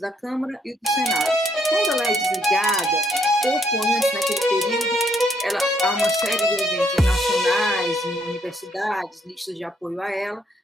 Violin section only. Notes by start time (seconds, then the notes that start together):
0.86 G#5
1.06 F#5
1.26 E5
1.55 D#5
1.65 D#5
2.05 F#5
2.44 G#5
2.64 B5
2.84 G#5
3.13 F#5
3.23 G#5
3.43 F#5
3.63 G#5
3.82 G#5
4.02 C#5
4.21 C#5
4.42 B4
4.71 A#4
4.81 A#4
5.20 B4
5.60 C#5
5.80 F#5
5.99 E5
6.29 D#5
6.39 E5
6.59 D#5
6.79 C#5
6.98 B4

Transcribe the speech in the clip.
da Câmara e do Senado. Quando ela é desligada, pouco antes, naquele período, ela há uma série de eventos nacionais em universidades, listas de apoio a ela,